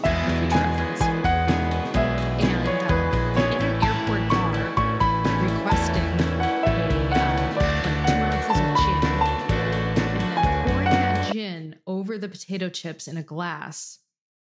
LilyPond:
<<
  \new Staff \with { instrumentName = "Grand piano" } { \time 4/4 \key e \mixolydian \tempo 4 = 127 e''4 gis''4 gis''8 fis''4. | e''4 r8 cis''8 b'4 cis''8. r16 | a''4 cis'''4 cis'''8 b''4. | a''4 r8 fis''8 e''4 fis''8. r16 |
d''4 fis''4 a''8 b''4 a''8~ | a''2 gis''4 fis''8. r16 | }
  \new Staff \with { instrumentName = "Clean electric guitar" } { \time 4/4 \key e \mixolydian <e, b, e gis b gis'>4 <e gis b gis'>8 <e gis b gis'>8 <e gis b gis'>8 <e gis b gis'>8 <e, b, e gis b gis'>4 | <e, b, e gis b gis'>4 <e gis b gis'>8 <e gis b gis'>8 <e gis b gis'>8 <e gis b gis'>8 <e, b, e gis b gis'>8 <a, e a cis' e'>8 | <a, e a cis' e'>4 <e a cis' e'>8 <a cis' e'>8 <e a cis' e'>8 <a cis' e'>8 <a, e a cis' e'>4 | <a, e a cis' e'>4 <e a cis' e'>8 <a cis' e'>8 <e a cis' e'>8 <a cis' e'>8 <a, e a cis' e'>4 |
<d a d' fis'>4 <d a d' fis'>8 <a d' fis'>8 <d a d' fis'>8 <a d' fis'>8 <d a d' fis'>4 | <d a d' fis'>4 <d a d' fis'>8 <a d' fis'>8 <d a d' fis'>8 <a d' fis'>8 <d a d' fis'>4 | }
  \new Staff \with { instrumentName = "Steel-string acoustic guitar" } { \time 4/4 \key e \mixolydian <e, b, e gis b gis'>8 <e gis b gis'>8 <e, b, e gis b gis'>8 <e gis b gis'>8 <e gis b gis'>8 <e gis b gis'>8 <e, b, e gis b gis'>8 <e gis b gis'>8 | <e, b, e gis b gis'>8 <e gis b gis'>8 <e, b, e gis b gis'>8 <e gis b gis'>8 <e gis b gis'>8 <e gis b gis'>8 <e, b, e gis b gis'>8 <a cis' e'>8 | <a, e a cis' e'>8 <a cis' e'>8 <a, e a cis' e'>8 <a cis' e'>8 <e a cis' e'>8 <a cis' e'>8 <a, e a cis' e'>8 <a cis' e'>8 | <a, e a cis' e'>8 <a cis' e'>8 <a, e a cis' e'>8 <a cis' e'>8 <a e'>8 <a cis' e'>8 <a, e a cis' e'>8 <a cis' e'>8 |
<d a d' fis'>8 <a d' fis'>8 <d a d' fis'>8 <a fis'>8 <d a d' fis'>8 <a d' fis'>8 <d a d' fis'>8 <a d' fis'>8 | <d a d' fis'>8 <a d' fis'>8 <d a d' fis'>8 <a d' fis'>8 <d a d' fis'>8 <a d' fis'>8 <d a d' fis'>8 <a d' fis'>8 | }
  \new Staff \with { instrumentName = "Fingered electric bass" } { \clef bass \time 4/4 \key e \mixolydian e,8 e,4. e8 e,4. | b,,2 e,8 ais,,4 a,,8~ | a,,8 a,,4. a,8 a,,4. | e,2 a,,8 cis,4. |
d,8 d,4. d8 d,4. | a,,2 d,8 fis,4. | }
  \new DrumStaff \with { instrumentName = "Drums" } \drummode { \time 4/4 <cymc bd>8 cymr8 <cymr sn>8 cymr8 <bd cymr>8 <bd cymr>8 <cymr sn>16 sn16 cymr16 sn16 | <bd cymr>8 cymr8 <cymr sn>8 cymr8 <bd cymr>8 <bd cymr>8 <cymr sn>16 sn16 cymr8 | <cymc bd>8 cymr8 <cymr sn>8 cymr8 <bd cymr>8 <bd cymr>8 <cymr sn>16 sn16 cymr8 | <bd cymr>8 <bd cymr>8 <cymr sn>8 cymr8 <bd cymr>8 <bd cymr>8 <cymr sn>16 sn16 cymr16 sn16 |
<cymc bd>8 cymr8 <cymr sn>8 cymr8 <bd cymr>8 <bd cymr>8 <cymr sn>16 sn16 cymr16 sn16 | <bd cymr>8 cymr8 <cymr sn>8 cymr8 <bd cymr>8 <bd cymr>8 <cymr sn>8 cymr8 | }
>>